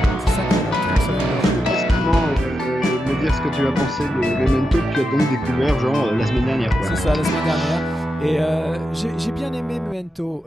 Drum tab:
RD |x--x--x--x--x--x--x--x--x--x--|------------------------------|------------------------------|------------------------------|
HH |------------------------------|x--x--x--x--x--x--x--x--x--x--|x--x--x--x--x--x--------------|o-----------------------------|
SD |---o--o-----------o-----o--o--|------o-----------o-----------|------o-----------------------|o-----------------------------|
T1 |------------------------------|------------------------------|------------------o-----------|------------------------------|
T2 |------------------------------|------------------------------|------------------------o-----|------------------------------|
FT |------------------------------|------------------------------|--------------------------o---|------------------------------|
BD |o--o--------o-----------o--o--|o-----------o--------------o--|o-----------o-------o---o---o-|------------------------------|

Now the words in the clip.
C'est ça qui rend le truc savoureux. Alors, je te trouve. laisse maintenant euh, me dire ce que tu as pensé de Memento que tu as donc découvert, genre, la semaine dernière, quoi. C'est ça, la semaine dernière. Et euh, j'ai bien aimé Memento.